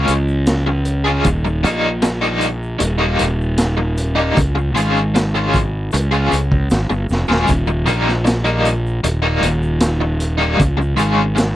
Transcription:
0.00 0.15 G#3 medium
0.00 0.15 C#4 medium
0.00 0.14 F4 medium
0.00 0.14 G#4 medium
0.07 1.22 C#2 medium
0.07 closed hi-hat medium
0.07 shaker medium
0.28 shaker soft
0.47 snare medium
0.47 closed hi-hat medium
0.47 shaker medium
0.66 muted overdriven electric guitar stroke soft
0.85 closed hi-hat medium
0.85 shaker medium
1.04 1.26 G#3 medium
1.04 1.25 C#4 medium
1.04 1.26 F4 medium
1.04 1.25 G#4 medium
1.04 shaker soft
1.24 1.64 D#1 medium
1.24 kick loud
1.24 closed hi-hat medium
1.24 shaker loud
1.45 muted overdriven electric guitar stroke soft
1.45 shaker soft
1.63 2.77 A#1 medium
1.63 1.89 D#3 medium
1.63 1.89 G3 medium
1.63 1.90 A#3 medium
1.63 1.90 D#4 medium
1.63 closed hi-hat medium
1.63 shaker medium
2.02 muted overdriven electric guitar stroke soft
2.02 snare loud
2.02 closed hi-hat medium
2.02 shaker medium
2.21 2.48 D#3 medium
2.21 2.48 G3 medium
2.21 2.48 A#3 medium
2.21 2.48 D#4 medium
2.21 shaker soft
2.41 closed hi-hat medium
2.41 shaker medium
2.63 shaker soft
2.79 3.18 D#1 medium
2.79 muted overdriven electric guitar stroke soft
2.79 closed hi-hat medium
2.79 shaker medium
2.98 3.26 D#3 medium
2.98 3.26 G3 medium
2.98 3.25 A#3 medium
2.98 3.25 D#4 medium
3.19 4.34 D#1 medium
3.19 closed hi-hat medium
3.19 shaker medium
3.41 shaker soft
3.58 snare loud
3.58 closed hi-hat medium
3.58 shaker medium
3.77 muted overdriven electric guitar stroke soft
3.97 closed hi-hat medium
3.97 shaker medium
4.15 4.36 D#3 medium
4.15 4.36 G3 medium
4.15 4.36 A#3 medium
4.15 4.36 D#4 medium
4.15 shaker soft
4.37 4.76 C#2 medium
4.37 kick loud
4.37 closed hi-hat medium
4.37 shaker medium
4.55 muted overdriven electric guitar stroke soft
4.55 shaker soft
4.75 5.89 G#1 medium
4.75 5.01 G#3 medium
4.75 5.01 C#4 medium
4.75 5.01 F4 medium
4.75 5.01 G#4 loud
4.75 closed hi-hat medium
4.75 shaker medium
4.97 shaker soft
5.15 muted overdriven electric guitar stroke soft
5.15 snare medium
5.15 closed hi-hat medium
5.15 shaker medium
5.35 5.60 G#3 medium
5.35 5.60 C#4 medium
5.35 5.60 F4 medium
5.35 5.60 G#4 medium
5.35 shaker soft
5.53 kick medium
5.53 closed hi-hat medium
5.53 shaker medium
5.92 6.30 C#2 medium
5.92 muted overdriven electric guitar stroke soft
5.92 closed hi-hat medium
5.92 shaker medium
6.11 6.38 G#3 medium
6.11 6.37 C#4 medium
6.11 6.37 F4 medium
6.11 6.37 G#4 medium
6.11 shaker soft
6.31 6.69 C#2 medium
6.31 closed hi-hat medium
6.31 shaker medium
6.52 kick medium
6.70 6.88 G#1 medium
6.70 snare loud
6.70 closed hi-hat medium
6.70 shaker medium
6.90 7.08 G1 medium
6.90 muted overdriven electric guitar stroke soft
6.90 shaker soft
7.09 7.27 F1 medium
7.09 snare soft
7.09 shaker medium
7.27 7.47 D#1 medium
7.27 7.49 G#3 medium
7.27 7.49 C#4 medium
7.27 7.48 F4 medium
7.27 7.48 G#4 medium
7.27 snare medium
7.27 shaker soft
7.48 7.87 D#1 medium
7.48 kick medium
7.48 closed hi-hat medium
7.48 shaker medium
7.67 muted overdriven electric guitar stroke soft
7.67 shaker soft
7.86 9.00 A#1 medium
7.86 8.12 D#3 medium
7.86 8.12 G3 medium
7.86 8.12 A#3 medium
7.86 8.12 D#4 medium
7.86 closed hi-hat medium
7.86 shaker medium
8.08 snare soft
8.24 muted overdriven electric guitar stroke soft
8.24 snare loud
8.24 closed hi-hat medium
8.24 shaker medium
8.44 8.71 D#3 medium
8.44 8.71 G3 medium
8.44 8.71 A#3 medium
8.44 8.70 D#4 medium
8.44 shaker soft
8.65 closed hi-hat medium
8.65 shaker medium
8.86 shaker soft
9.04 9.41 D#1 medium
9.04 muted overdriven electric guitar stroke soft
9.04 closed hi-hat medium
9.04 shaker medium
9.22 9.48 D#3 medium
9.22 9.48 G3 medium
9.22 9.48 A#3 medium
9.22 9.48 D#4 medium
9.42 10.56 D#1 medium
9.42 closed hi-hat medium
9.42 shaker medium
9.62 shaker soft
9.80 snare loud
9.80 closed hi-hat medium
9.80 shaker medium
10.01 muted overdriven electric guitar stroke soft
10.20 closed hi-hat medium
10.20 shaker medium
10.38 10.59 D#3 medium
10.38 10.59 G3 medium
10.38 10.59 A#3 medium
10.38 10.58 D#4 medium
10.38 shaker soft
10.60 11.00 C#2 loud
10.60 kick medium
10.60 closed hi-hat medium
10.60 shaker medium
10.77 muted overdriven electric guitar stroke soft
10.81 shaker soft
10.96 11.55 G#1 medium
10.96 11.23 G#3 medium
10.96 11.23 C#4 medium
10.96 11.23 F4 medium
10.96 11.23 G#4 medium
10.96 closed hi-hat medium
10.96 shaker medium
11.36 muted overdriven electric guitar stroke soft
11.36 snare loud
11.36 closed hi-hat medium
11.36 shaker medium

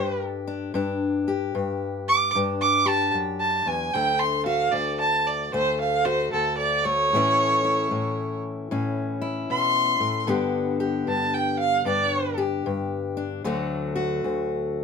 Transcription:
0.00 0.72 G2 medium
0.00 0.47 D4 medium
0.00 0.72 G4 medium
0.00 0.20 D5 loud
0.47 0.75 D4 medium
0.74 1.54 G2 medium
0.74 2.35 D4 medium
1.28 2.84 G4 medium
1.55 2.34 G2 medium
2.08 2.33 D6 loud
2.35 3.14 G2 medium
2.35 3.90 D4 medium
2.61 2.89 D6 loud
2.86 3.90 G4 medium
2.86 3.13 A5 loud
3.14 3.65 F#2 medium
3.41 3.69 A5 medium
3.66 3.93 E2 medium
3.66 3.95 G#5 medium
3.94 4.71 D2 medium
3.94 5.53 A3 medium
3.94 4.21 G5 loud
4.19 4.45 C6 medium
4.46 6.04 F#4 medium
4.46 4.73 F5 medium
4.72 5.52 D2 medium
4.72 4.98 D5 medium
5.00 5.28 A5 loud
5.27 5.52 D5 medium
5.53 6.32 D2 medium
5.53 6.83 A3 medium
5.53 5.79 C5 loud
5.81 6.07 F5 medium
6.05 7.09 F#4 medium
6.05 6.31 C5 loud
6.33 7.11 D2 medium
6.33 6.57 A4 loud
6.58 6.86 D5 medium
6.84 7.12 A3 medium
6.84 8.39 C#5 loud
7.13 7.90 A2 medium
7.13 10.27 E3 medium
7.13 10.27 A3 medium
7.13 8.71 C#4 medium
7.13 7.63 E4 medium
7.65 9.20 E4 medium
7.91 8.70 A2 medium
8.71 9.50 A2 medium
8.71 10.26 C#4 medium
9.22 10.25 E4 medium
9.50 10.00 B2 medium
9.50 10.27 C6 loud
10.00 10.28 A2 medium
10.27 11.06 G2 medium
10.27 13.44 D3 medium
10.27 13.41 B3 medium
10.27 11.86 D4 medium
10.27 10.79 G4 medium
10.80 12.37 G4 medium
11.07 11.84 G2 medium
11.07 11.36 A5 medium
11.34 11.58 G5 medium
11.59 11.85 F5 loud
11.85 12.65 G2 medium
11.85 13.16 D4 medium
11.85 12.36 D5 loud
12.38 13.41 G4 medium
12.66 13.41 G2 medium
13.17 13.46 D4 medium
13.44 14.24 D2 medium
13.44 14.84 D3 medium
13.44 14.84 F#3 medium
13.44 14.84 A3 medium
13.44 13.95 F#4 medium
13.96 14.84 F#4 medium
14.24 14.84 D2 medium

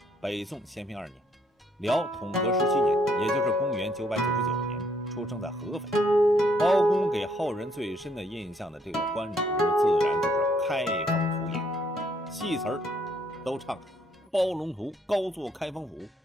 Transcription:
0.00 0.42 B4 soft
0.00 1.34 E5 medium
1.88 4.49 E4 medium
2.34 5.05 F#3 medium
2.34 4.79 F#4 medium
2.60 4.86 G#4 medium
3.07 4.18 B4 medium
3.28 5.19 C#5 medium
4.16 6.79 B2 soft
4.16 6.23 B4 medium
5.93 8.50 G#3 medium
5.93 6.59 G#4 medium
6.39 8.44 B4 medium
6.60 8.86 G#4 medium
8.94 11.55 E4 medium
9.37 11.80 F#4 medium
9.59 11.86 G#4 medium
10.00 12.05 B4 medium
10.23 12.14 C#5 medium
10.87 11.07 E5 medium
11.07 13.73 E3 medium
11.07 14.27 E5 medium
11.54 13.29 B3 soft
11.97 13.74 E4 soft
12.40 14.20 F#4 soft
12.84 14.27 B4 soft

